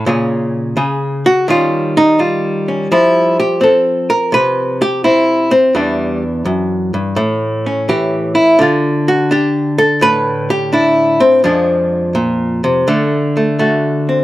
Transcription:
hollow-body jazz guitar
0.06 A#2 C#3 C#4 G#4
0.77 C#3 G#4
1.26 F#4
1.48 D#3 G3 C#4 F4
1.97 D#4
2.19 G3 F4
2.68 C#4
2.92 F3 E4
3.40 G4
3.61 C4 A4
4.10 A#4
4.32 C3 B4
4.82 G4
5.04 C4 E4
5.51 C4
5.75 E2 E3 G3 D4
6.45 F#2
6.94 G2
7.16 A2
7.66 C#4
7.89 E3 G4
8.35 E4
8.59 D3 F4
9.08 F#4
9.31 D4 G4
9.78 A4
10.01 A2 B4
10.50 G4
10.73 D4 E4
11.20 C4
11.44 F2 F3 G#3 D4
12.15 A#2
12.64 C3
12.88 D3 A3
13.37 A3
13.59 A3 F#4
14.09 C4

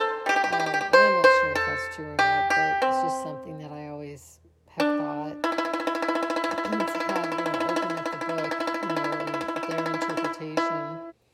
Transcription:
pipa
0.00 A4
0.26 G3 G4
0.36 G4
0.44 G4
0.52 G4
0.60 G4
0.66 G4
0.74 G4
0.81 G4
0.93 C5
1.24 C5
1.55 A4
2.19 G4
2.50 G4
2.82 C4
4.80 D4
5.44 E4
5.52 E4
5.58 E4
5.65 E4
5.73 E4
5.80 E4
5.87 E4
5.95 E4
6.02 E4
6.08 E4
6.15 E4
6.22 E4
6.30 E4
6.36 E4
6.44 E4
6.51 E4
6.58 E4
6.65 E4
6.72 E4
6.80 E4
6.88 E4
6.95 E4
7.00 E4
7.09 E4
7.16 E4
7.24 E4
7.32 E4
7.38 E4
7.46 E4
7.54 E4
7.60 E4
7.69 E4
7.76 E4
7.82 E4
7.90 E4
7.97 E4
8.06 E4
8.12 E4
8.21 E4
8.29 E4
8.38 E4
8.44 E4
8.51 E4
8.60 E4
8.67 E4
8.74 E4
8.83 E4
8.90 E4
8.96 E4
9.04 E4
9.12 E4
9.20 E4
9.27 E4
9.34 E4
9.41 E4
9.48 E4
9.56 E4
9.63 E4
9.71 E4
9.78 E4
9.86 E4
9.94 E4
10.02 E4
10.09 E4
10.17 E4
10.24 E4
10.57 E4

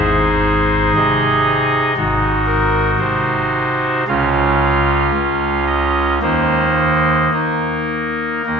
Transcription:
pipe organ
Already playing: G#1 G#2 D#4 G#4 C5
0.95 C3 D#5
1.97 G#1 G#2 D#4 F#4
2.46 A#4
2.99 C3 C5
4.08 C#2 C#3 C#4 F4 F5
5.13 C#2
5.67 D#5
6.22 D#2 D#3 A#3 D#4 C5
7.33 D#4 A#4
8.46 D#2 D#3 A#3 D#4

